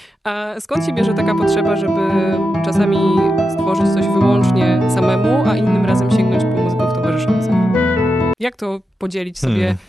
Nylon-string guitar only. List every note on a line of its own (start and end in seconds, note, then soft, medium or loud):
0.75 2.49 E3 soft
0.97 1.33 G3 soft
1.19 1.56 E4 soft
1.42 1.78 G4 soft
1.65 1.87 E5 soft
1.88 2.23 E4 soft
2.09 2.45 G3 soft
2.32 2.66 E4 soft
2.54 4.17 E3 soft
2.74 3.08 G3 soft
2.95 3.29 E4 soft
3.17 3.51 G4 soft
3.38 3.58 E5 soft
3.59 3.92 E4 soft
3.80 4.12 G3 soft
4.01 4.21 E4 soft
4.21 5.85 B2 soft
4.41 4.74 F#3 soft
4.61 4.94 D#4 soft
4.81 5.15 A4 soft
5.02 5.36 D#5 soft
5.24 5.58 D#4 soft
5.45 5.80 A3 soft
5.67 6.02 F#3 soft
5.88 7.70 B2 soft
6.11 6.47 A3 soft
6.34 6.70 D#4 soft
6.57 6.94 A4 soft
6.79 7.18 D#5 soft
7.03 7.42 D#4 soft
7.28 7.65 A3 soft
7.52 7.74 F#3 soft
7.75 8.34 E2 soft
7.98 8.33 B2 soft
8.20 8.34 E4 soft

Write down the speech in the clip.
A skąd się bierze taka potrzeba, żeby czasami stworzyć coś wyłącznie samemu, a innym razem sięgnąć po muzyków towarzyszących? Jak to podzielić sobie hmm.